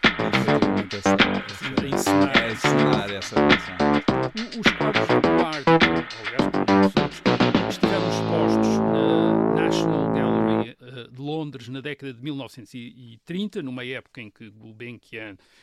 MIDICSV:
0, 0, Header, 1, 3, 480
1, 0, Start_track
1, 0, Tempo, 576923
1, 518, Time_signature, 4, 2, 24, 8
1, 10470, End_track
2, 0, Start_track
2, 0, Title_t, "Analog synth bass"
2, 0, Program_c, 0, 38
2, 159, Note_on_c, 0, 33, 101
2, 233, Note_off_c, 0, 33, 0
2, 278, Note_on_c, 0, 36, 90
2, 352, Note_off_c, 0, 36, 0
2, 398, Note_on_c, 0, 38, 86
2, 472, Note_off_c, 0, 38, 0
2, 518, Note_on_c, 0, 31, 110
2, 667, Note_off_c, 0, 31, 0
2, 879, Note_on_c, 0, 43, 106
2, 953, Note_off_c, 0, 43, 0
2, 998, Note_on_c, 0, 31, 103
2, 1147, Note_off_c, 0, 31, 0
2, 1598, Note_on_c, 0, 31, 97
2, 1672, Note_off_c, 0, 31, 0
2, 1718, Note_on_c, 0, 43, 97
2, 1867, Note_off_c, 0, 43, 0
2, 2198, Note_on_c, 0, 38, 104
2, 2496, Note_off_c, 0, 38, 0
2, 2798, Note_on_c, 0, 38, 112
2, 2947, Note_off_c, 0, 38, 0
2, 3158, Note_on_c, 0, 38, 96
2, 3307, Note_off_c, 0, 38, 0
2, 3398, Note_on_c, 0, 36, 106
2, 3547, Note_off_c, 0, 36, 0
2, 3998, Note_on_c, 0, 38, 92
2, 4073, Note_off_c, 0, 38, 0
2, 4118, Note_on_c, 0, 33, 98
2, 4193, Note_off_c, 0, 33, 0
2, 4238, Note_on_c, 0, 35, 93
2, 4313, Note_off_c, 0, 35, 0
2, 4358, Note_on_c, 0, 40, 117
2, 4507, Note_off_c, 0, 40, 0
2, 4719, Note_on_c, 0, 52, 120
2, 4793, Note_off_c, 0, 52, 0
2, 4838, Note_on_c, 0, 40, 88
2, 4987, Note_off_c, 0, 40, 0
2, 5318, Note_on_c, 0, 31, 104
2, 5393, Note_off_c, 0, 31, 0
2, 5439, Note_on_c, 0, 31, 102
2, 5514, Note_off_c, 0, 31, 0
2, 5559, Note_on_c, 0, 43, 101
2, 5708, Note_off_c, 0, 43, 0
2, 5797, Note_on_c, 0, 38, 100
2, 5872, Note_off_c, 0, 38, 0
2, 6039, Note_on_c, 0, 35, 97
2, 6113, Note_off_c, 0, 35, 0
2, 6159, Note_on_c, 0, 35, 89
2, 6233, Note_off_c, 0, 35, 0
2, 6278, Note_on_c, 0, 33, 99
2, 6412, Note_off_c, 0, 33, 0
2, 6518, Note_on_c, 0, 33, 108
2, 8831, Note_off_c, 0, 33, 0
2, 10470, End_track
3, 0, Start_track
3, 0, Title_t, "Drums"
3, 37, Note_on_c, 9, 36, 127
3, 37, Note_on_c, 9, 39, 122
3, 38, Note_on_c, 9, 42, 78
3, 38, Note_on_c, 9, 82, 76
3, 120, Note_off_c, 9, 36, 0
3, 120, Note_off_c, 9, 39, 0
3, 121, Note_off_c, 9, 42, 0
3, 121, Note_off_c, 9, 82, 0
3, 159, Note_on_c, 9, 82, 53
3, 243, Note_off_c, 9, 82, 0
3, 279, Note_on_c, 9, 39, 63
3, 279, Note_on_c, 9, 46, 82
3, 279, Note_on_c, 9, 82, 57
3, 362, Note_off_c, 9, 39, 0
3, 362, Note_off_c, 9, 46, 0
3, 362, Note_off_c, 9, 82, 0
3, 401, Note_on_c, 9, 82, 73
3, 484, Note_off_c, 9, 82, 0
3, 518, Note_on_c, 9, 36, 105
3, 518, Note_on_c, 9, 42, 79
3, 518, Note_on_c, 9, 82, 82
3, 601, Note_off_c, 9, 36, 0
3, 601, Note_off_c, 9, 42, 0
3, 601, Note_off_c, 9, 82, 0
3, 640, Note_on_c, 9, 82, 53
3, 723, Note_off_c, 9, 82, 0
3, 757, Note_on_c, 9, 46, 69
3, 757, Note_on_c, 9, 82, 49
3, 841, Note_off_c, 9, 46, 0
3, 841, Note_off_c, 9, 82, 0
3, 880, Note_on_c, 9, 82, 73
3, 963, Note_off_c, 9, 82, 0
3, 997, Note_on_c, 9, 42, 80
3, 997, Note_on_c, 9, 82, 78
3, 998, Note_on_c, 9, 36, 118
3, 998, Note_on_c, 9, 39, 115
3, 1080, Note_off_c, 9, 42, 0
3, 1080, Note_off_c, 9, 82, 0
3, 1081, Note_off_c, 9, 36, 0
3, 1082, Note_off_c, 9, 39, 0
3, 1117, Note_on_c, 9, 82, 55
3, 1200, Note_off_c, 9, 82, 0
3, 1237, Note_on_c, 9, 46, 74
3, 1237, Note_on_c, 9, 82, 54
3, 1320, Note_off_c, 9, 46, 0
3, 1320, Note_off_c, 9, 82, 0
3, 1355, Note_on_c, 9, 82, 92
3, 1438, Note_off_c, 9, 82, 0
3, 1475, Note_on_c, 9, 42, 77
3, 1475, Note_on_c, 9, 82, 78
3, 1478, Note_on_c, 9, 36, 121
3, 1558, Note_off_c, 9, 42, 0
3, 1558, Note_off_c, 9, 82, 0
3, 1561, Note_off_c, 9, 36, 0
3, 1597, Note_on_c, 9, 82, 57
3, 1680, Note_off_c, 9, 82, 0
3, 1717, Note_on_c, 9, 46, 79
3, 1717, Note_on_c, 9, 82, 60
3, 1801, Note_off_c, 9, 46, 0
3, 1801, Note_off_c, 9, 82, 0
3, 1839, Note_on_c, 9, 82, 93
3, 1923, Note_off_c, 9, 82, 0
3, 1956, Note_on_c, 9, 36, 127
3, 1956, Note_on_c, 9, 39, 122
3, 1957, Note_on_c, 9, 42, 76
3, 1957, Note_on_c, 9, 82, 78
3, 2039, Note_off_c, 9, 36, 0
3, 2039, Note_off_c, 9, 39, 0
3, 2040, Note_off_c, 9, 42, 0
3, 2040, Note_off_c, 9, 82, 0
3, 2078, Note_on_c, 9, 82, 51
3, 2161, Note_off_c, 9, 82, 0
3, 2197, Note_on_c, 9, 39, 64
3, 2198, Note_on_c, 9, 46, 81
3, 2198, Note_on_c, 9, 82, 56
3, 2281, Note_off_c, 9, 39, 0
3, 2281, Note_off_c, 9, 46, 0
3, 2281, Note_off_c, 9, 82, 0
3, 2320, Note_on_c, 9, 82, 74
3, 2403, Note_off_c, 9, 82, 0
3, 2437, Note_on_c, 9, 42, 81
3, 2437, Note_on_c, 9, 82, 79
3, 2438, Note_on_c, 9, 36, 99
3, 2520, Note_off_c, 9, 42, 0
3, 2520, Note_off_c, 9, 82, 0
3, 2521, Note_off_c, 9, 36, 0
3, 2560, Note_on_c, 9, 82, 53
3, 2643, Note_off_c, 9, 82, 0
3, 2677, Note_on_c, 9, 46, 72
3, 2677, Note_on_c, 9, 82, 48
3, 2760, Note_off_c, 9, 46, 0
3, 2760, Note_off_c, 9, 82, 0
3, 2800, Note_on_c, 9, 82, 71
3, 2883, Note_off_c, 9, 82, 0
3, 2917, Note_on_c, 9, 42, 80
3, 2917, Note_on_c, 9, 82, 82
3, 2918, Note_on_c, 9, 36, 119
3, 2918, Note_on_c, 9, 39, 116
3, 3000, Note_off_c, 9, 42, 0
3, 3000, Note_off_c, 9, 82, 0
3, 3001, Note_off_c, 9, 36, 0
3, 3002, Note_off_c, 9, 39, 0
3, 3037, Note_on_c, 9, 82, 55
3, 3121, Note_off_c, 9, 82, 0
3, 3157, Note_on_c, 9, 46, 73
3, 3157, Note_on_c, 9, 82, 55
3, 3240, Note_off_c, 9, 46, 0
3, 3240, Note_off_c, 9, 82, 0
3, 3275, Note_on_c, 9, 82, 92
3, 3358, Note_off_c, 9, 82, 0
3, 3395, Note_on_c, 9, 42, 78
3, 3395, Note_on_c, 9, 82, 76
3, 3398, Note_on_c, 9, 36, 125
3, 3478, Note_off_c, 9, 42, 0
3, 3478, Note_off_c, 9, 82, 0
3, 3481, Note_off_c, 9, 36, 0
3, 3518, Note_on_c, 9, 82, 60
3, 3601, Note_off_c, 9, 82, 0
3, 3638, Note_on_c, 9, 46, 84
3, 3638, Note_on_c, 9, 82, 62
3, 3722, Note_off_c, 9, 46, 0
3, 3722, Note_off_c, 9, 82, 0
3, 3760, Note_on_c, 9, 82, 89
3, 3843, Note_off_c, 9, 82, 0
3, 3877, Note_on_c, 9, 36, 126
3, 3877, Note_on_c, 9, 39, 116
3, 3878, Note_on_c, 9, 42, 79
3, 3878, Note_on_c, 9, 82, 76
3, 3960, Note_off_c, 9, 36, 0
3, 3960, Note_off_c, 9, 39, 0
3, 3961, Note_off_c, 9, 42, 0
3, 3961, Note_off_c, 9, 82, 0
3, 3999, Note_on_c, 9, 82, 54
3, 4082, Note_off_c, 9, 82, 0
3, 4118, Note_on_c, 9, 39, 61
3, 4119, Note_on_c, 9, 46, 79
3, 4119, Note_on_c, 9, 82, 58
3, 4202, Note_off_c, 9, 39, 0
3, 4202, Note_off_c, 9, 46, 0
3, 4202, Note_off_c, 9, 82, 0
3, 4241, Note_on_c, 9, 82, 74
3, 4324, Note_off_c, 9, 82, 0
3, 4358, Note_on_c, 9, 36, 100
3, 4358, Note_on_c, 9, 42, 82
3, 4358, Note_on_c, 9, 82, 83
3, 4441, Note_off_c, 9, 36, 0
3, 4441, Note_off_c, 9, 42, 0
3, 4441, Note_off_c, 9, 82, 0
3, 4480, Note_on_c, 9, 82, 54
3, 4563, Note_off_c, 9, 82, 0
3, 4598, Note_on_c, 9, 46, 72
3, 4598, Note_on_c, 9, 82, 50
3, 4681, Note_off_c, 9, 46, 0
3, 4681, Note_off_c, 9, 82, 0
3, 4720, Note_on_c, 9, 82, 67
3, 4804, Note_off_c, 9, 82, 0
3, 4837, Note_on_c, 9, 42, 78
3, 4837, Note_on_c, 9, 82, 80
3, 4838, Note_on_c, 9, 36, 121
3, 4839, Note_on_c, 9, 39, 118
3, 4921, Note_off_c, 9, 42, 0
3, 4921, Note_off_c, 9, 82, 0
3, 4922, Note_off_c, 9, 36, 0
3, 4923, Note_off_c, 9, 39, 0
3, 4959, Note_on_c, 9, 82, 52
3, 5042, Note_off_c, 9, 82, 0
3, 5078, Note_on_c, 9, 46, 75
3, 5078, Note_on_c, 9, 82, 52
3, 5161, Note_off_c, 9, 46, 0
3, 5161, Note_off_c, 9, 82, 0
3, 5197, Note_on_c, 9, 82, 87
3, 5280, Note_off_c, 9, 82, 0
3, 5316, Note_on_c, 9, 42, 74
3, 5316, Note_on_c, 9, 82, 75
3, 5318, Note_on_c, 9, 36, 127
3, 5399, Note_off_c, 9, 42, 0
3, 5399, Note_off_c, 9, 82, 0
3, 5402, Note_off_c, 9, 36, 0
3, 5438, Note_on_c, 9, 82, 58
3, 5521, Note_off_c, 9, 82, 0
3, 5559, Note_on_c, 9, 46, 82
3, 5559, Note_on_c, 9, 82, 57
3, 5642, Note_off_c, 9, 46, 0
3, 5642, Note_off_c, 9, 82, 0
3, 5680, Note_on_c, 9, 82, 87
3, 5764, Note_off_c, 9, 82, 0
3, 5797, Note_on_c, 9, 36, 127
3, 5798, Note_on_c, 9, 38, 66
3, 5798, Note_on_c, 9, 42, 79
3, 5798, Note_on_c, 9, 82, 80
3, 5880, Note_off_c, 9, 36, 0
3, 5881, Note_off_c, 9, 38, 0
3, 5881, Note_off_c, 9, 42, 0
3, 5881, Note_off_c, 9, 82, 0
3, 5919, Note_on_c, 9, 82, 54
3, 6002, Note_off_c, 9, 82, 0
3, 6038, Note_on_c, 9, 38, 100
3, 6038, Note_on_c, 9, 46, 77
3, 6038, Note_on_c, 9, 82, 56
3, 6121, Note_off_c, 9, 38, 0
3, 6121, Note_off_c, 9, 46, 0
3, 6121, Note_off_c, 9, 82, 0
3, 6158, Note_on_c, 9, 38, 104
3, 6160, Note_on_c, 9, 82, 75
3, 6241, Note_off_c, 9, 38, 0
3, 6243, Note_off_c, 9, 82, 0
3, 6278, Note_on_c, 9, 36, 108
3, 6278, Note_on_c, 9, 38, 84
3, 6361, Note_off_c, 9, 36, 0
3, 6361, Note_off_c, 9, 38, 0
3, 6518, Note_on_c, 9, 36, 106
3, 6518, Note_on_c, 9, 49, 88
3, 6601, Note_off_c, 9, 36, 0
3, 6601, Note_off_c, 9, 49, 0
3, 10470, End_track
0, 0, End_of_file